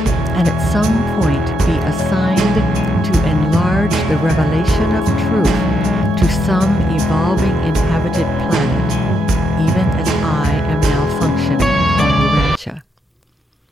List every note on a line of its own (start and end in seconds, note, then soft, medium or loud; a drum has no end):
0.00 1.99 E4 medium
0.00 12.33 E4 medium
0.05 0.33 E1 medium
0.05 0.44 E3 medium
0.05 12.34 G#4 medium
0.05 6.18 C#5 medium
0.05 12.34 G#5 medium
0.05 kick loud
0.05 floor tom medium
0.05 shaker medium
0.45 0.72 E1 medium
0.45 1.22 E3 medium
0.45 shaker medium
0.63 floor tom medium
0.83 1.11 E1 medium
0.83 1.59 G#3 medium
0.83 shaker loud
1.21 1.49 E1 medium
1.21 2.37 E3 medium
1.21 floor tom medium
1.21 shaker medium
1.59 1.87 E1 medium
1.59 2.75 G#3 medium
1.59 kick loud
1.59 floor tom medium
1.59 shaker medium
1.98 2.26 E1 medium
1.98 5.06 C#4 medium
1.98 shaker medium
2.37 2.91 B1 medium
2.37 3.13 E3 medium
2.37 snare medium
2.37 shaker medium
2.56 floor tom medium
2.75 3.91 G#3 medium
2.75 shaker medium
2.95 mid tom medium
3.14 3.41 E1 medium
3.14 3.53 E3 medium
3.14 kick loud
3.14 floor tom medium
3.14 shaker loud
3.52 3.79 E1 medium
3.52 4.29 E3 medium
3.52 mid tom medium
3.52 shaker medium
3.72 floor tom medium
3.91 4.18 E1 medium
3.91 4.68 G#3 medium
3.91 snare medium
3.91 shaker loud
4.29 4.57 E1 medium
4.29 5.44 E3 medium
4.29 floor tom medium
4.29 shaker medium
4.68 4.95 E1 medium
4.68 5.82 G#3 medium
4.68 kick loud
4.68 floor tom medium
4.68 shaker medium
5.06 5.34 E1 medium
5.06 8.13 C#4 medium
5.06 mid tom medium
5.06 shaker medium
5.45 5.99 B1 medium
5.45 6.22 E3 medium
5.45 kick medium
5.45 snare medium
5.45 shaker medium
5.64 floor tom medium
5.83 6.98 G#3 medium
5.83 shaker medium
6.02 mid tom medium
6.22 6.49 E1 medium
6.22 6.60 E3 medium
6.22 12.34 B4 medium
6.22 kick loud
6.22 floor tom medium
6.22 shaker medium
6.60 6.87 E1 medium
6.60 7.37 E3 medium
6.60 shaker medium
6.79 floor tom medium
6.98 7.26 E1 medium
6.98 7.75 G#3 medium
6.98 shaker loud
7.37 7.65 E1 medium
7.37 8.52 E3 medium
7.37 floor tom medium
7.37 shaker medium
7.75 8.02 E1 medium
7.75 8.90 G#3 medium
7.75 kick loud
7.75 floor tom medium
7.75 shaker loud
8.14 8.42 E1 medium
8.14 10.06 C#4 medium
8.14 shaker medium
8.51 9.07 B1 medium
8.51 9.29 E3 medium
8.51 snare medium
8.51 shaker medium
8.71 floor tom medium
8.90 10.05 G#3 medium
8.90 shaker medium
9.10 mid tom medium
9.28 9.56 E1 medium
9.28 9.67 E3 medium
9.28 kick loud
9.28 floor tom medium
9.28 shaker loud
9.67 9.95 E1 medium
9.67 10.43 E3 medium
9.67 mid tom medium
9.67 shaker medium
9.87 floor tom medium
10.06 10.33 E1 medium
10.06 10.81 G#3 medium
10.06 snare medium
10.06 shaker loud
10.44 10.72 E1 medium
10.44 11.58 E3 medium
10.44 floor tom medium
10.44 shaker medium
10.82 11.10 E1 medium
10.82 11.95 G#3 medium
10.82 kick loud
10.82 snare medium
10.82 shaker loud
11.20 11.49 E1 medium
11.20 12.37 C#4 medium
11.20 high tom medium
11.20 shaker medium
11.59 12.14 B1 medium
11.59 12.35 E3 medium
11.59 12.00 C#5 medium
11.59 kick medium
11.59 mid tom medium
11.59 shaker loud
11.79 mid tom medium
11.96 12.36 G#3 medium
11.96 floor tom medium
11.96 shaker medium
12.00 12.55 D5 loud
12.17 floor tom medium
12.36 12.55 E1 medium
12.36 12.55 E3 medium
12.36 12.55 B3 medium
12.36 12.55 D4 medium
12.36 12.55 E4 medium
12.36 12.55 B4 medium
12.36 kick loud
12.36 floor tom medium
12.36 crash medium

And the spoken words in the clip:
and at some point be assigned to enlarge the revelation of truth to some evolving inhabited planet, even as I am now functioning on Urantia.